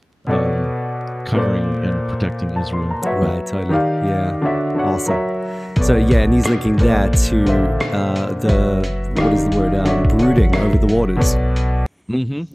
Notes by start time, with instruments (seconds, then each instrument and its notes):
0.27 upright piano B2 B3 A4 C#5
0.31 upright piano D5
1.34 upright piano A#2 A#3 A4 C5
1.38 upright piano D5
2.56 upright piano A5
2.73 upright piano C6
2.91 upright piano A#5
3.02 upright piano F#3 F#4 B4 C#5
3.06 upright piano E5
3.69 upright piano D#3 D#4 G4 D5
3.73 upright piano F5
4.41 upright piano D3 D4 F#4 C#5
4.46 upright piano E5
4.75 upright piano D3 D4 F#4 C#5
4.79 upright piano F#5
5.06 upright piano F#3 F#4 A#4 C#5 A#5
5.10 upright piano E5
5.76 sub bass B1, upright piano B2 B3 A4 C#5, kick, closed hi-hat
5.80 upright piano D5
6.11 kick, closed hi-hat
6.44 cross-stick, closed hi-hat
6.64 sub bass A#1
6.78 sub bass A#1, upright piano A#2 A#3 A4 C5, kick, closed hi-hat
6.83 upright piano D5
7.13 kick, closed hi-hat
7.45 sub bass A1, upright piano D3 A#3 A4 C5, closed hi-hat
7.49 upright piano E5
7.80 cross-stick, closed hi-hat
8.16 closed hi-hat
8.45 upright piano F#3 F#4 B4 C#5, closed hi-hat
8.49 sub bass F#1, upright piano E5, kick
8.84 closed hi-hat
9.16 sub bass D#1, upright piano D#3 D#4 G4 D5, cross-stick, closed hi-hat
9.20 upright piano F5
9.51 sub bass F1, closed hi-hat
9.84 sub bass D1, upright piano D3 D4 F#4 C#5 E5, closed hi-hat
10.05 kick
10.18 upright piano D3 D4 F#4 C#5, closed hi-hat
10.22 upright piano F#5
10.38 sub bass A1, kick
10.52 sub bass F#1, upright piano F#3 F#4 A#4 C#5 E5, cross-stick, closed hi-hat
10.73 kick
10.89 closed hi-hat
11.16 upright piano B2 B3 A4 C#5
11.21 sub bass B1, upright piano D5, kick, closed hi-hat
11.56 closed hi-hat